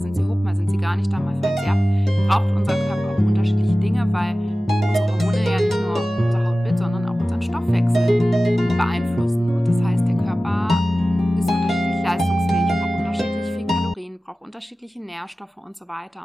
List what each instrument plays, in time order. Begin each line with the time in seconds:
Already playing: steel-string acoustic guitar F2 F3 G#3 C4
0.16 tine electric piano G2, steel-string acoustic guitar G2
0.67 steel-string acoustic guitar G3
1.17 steel-string acoustic guitar C#3 A#3
1.43 steel-string acoustic guitar A#4 D#5
1.57 steel-string acoustic guitar F5
1.67 tine electric piano G2, steel-string acoustic guitar G2
2.07 steel-string acoustic guitar C5
2.17 steel-string acoustic guitar G3
2.67 steel-string acoustic guitar C#3 A#3 C#5
2.98 steel-string acoustic guitar A#4
3.17 steel-string acoustic guitar G#2 F3 G#3 F4 G#4, tine electric piano G#2
3.68 steel-string acoustic guitar F3
4.19 steel-string acoustic guitar G#2 G#3
4.48 steel-string acoustic guitar G#4
4.68 tine electric piano G#2, steel-string acoustic guitar G#2 G#5
4.82 steel-string acoustic guitar F5
4.94 steel-string acoustic guitar D#5
5.08 steel-string acoustic guitar C5
5.19 steel-string acoustic guitar F3 D#5
5.33 steel-string acoustic guitar C5
5.46 steel-string acoustic guitar A#4
5.58 steel-string acoustic guitar G#4
5.69 steel-string acoustic guitar G#2 G#3 A#4
5.95 steel-string acoustic guitar G#4 C#5
6.18 tine electric piano A#2, steel-string acoustic guitar A#2
6.69 steel-string acoustic guitar F3
7.19 steel-string acoustic guitar F2 A#3
7.49 steel-string acoustic guitar F4
7.68 steel-string acoustic guitar A#2, tine electric piano A#2
7.95 steel-string acoustic guitar D#5
8.08 steel-string acoustic guitar G#4
8.18 steel-string acoustic guitar F3 F4
8.32 steel-string acoustic guitar D#5
8.45 steel-string acoustic guitar G#4
8.58 steel-string acoustic guitar F4
8.68 steel-string acoustic guitar F2 A#3 F4
8.97 steel-string acoustic guitar C#4
9.17 steel-string acoustic guitar A#2 A#3, tine electric piano A#2
9.48 steel-string acoustic guitar C#4
9.67 steel-string acoustic guitar F3
9.97 steel-string acoustic guitar A#3
10.18 steel-string acoustic guitar G#2
10.47 steel-string acoustic guitar G2
10.69 steel-string acoustic guitar F2 F3 G#3 C4 G4 A#5
10.98 steel-string acoustic guitar G#3
11.19 steel-string acoustic guitar G4
11.48 steel-string acoustic guitar G#3 C4 G4 G#5
11.69 steel-string acoustic guitar F5
12.18 steel-string acoustic guitar F2 G5
12.49 steel-string acoustic guitar G#3 G5
12.69 steel-string acoustic guitar G4 F5
12.98 steel-string acoustic guitar G#3 C4 G4
13.19 steel-string acoustic guitar C5
13.68 steel-string acoustic guitar F2 A#5